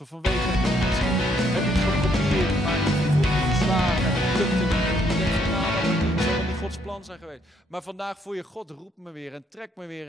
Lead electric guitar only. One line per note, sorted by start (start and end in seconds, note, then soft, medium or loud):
0.27 0.62 F#4 medium
0.27 0.65 F#5 loud
0.65 0.99 D#4 medium
0.65 1.03 D#5 medium
1.01 1.18 C#4 medium
1.01 1.19 C#5 medium
1.19 1.54 B3 medium
1.19 1.57 B4 medium
1.57 1.91 D4 medium
1.57 1.94 D5 medium
1.94 2.11 D4 medium
1.94 2.13 D5 medium
2.14 2.30 C#4 medium
2.14 2.34 C#5 medium
2.33 3.02 B3 medium
2.33 3.07 B4 medium
3.25 3.59 F#4 medium
3.25 3.63 F#5 loud
3.62 3.96 D#4 medium
3.62 3.96 D#5 medium
3.99 4.15 C#4 medium
3.99 4.18 C#5 medium
4.17 4.34 B3 medium
4.17 4.35 B4 medium
4.35 4.69 B3 medium
4.35 4.70 B4 medium
4.73 5.06 D#4 medium
4.73 5.10 D#5 medium
5.10 5.97 C#4 medium
5.10 5.98 C#5 medium
6.18 6.36 B4 medium